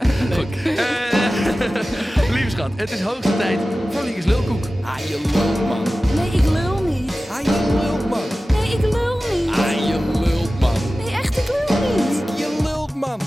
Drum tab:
HH |x-xx-xx-xx-x|x-xx-xx-xx-x|x-xx-xx-xx-x|
SD |---o-----o--|---o-o---o--|---o-----o--|
BD |o-----o-----|o----oo-----|o----oo-----|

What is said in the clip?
leuk. Goed. Eh, lieve schat, het is hoogste tijd voor Liekes Lulkoek. Ah, je lult, man. Nee, ik lul niet. Ah, je lult, man. Nee, ik lul niet. Ah, je lult, man. Nee, echt, ik lul niet. Liek, je lult, man.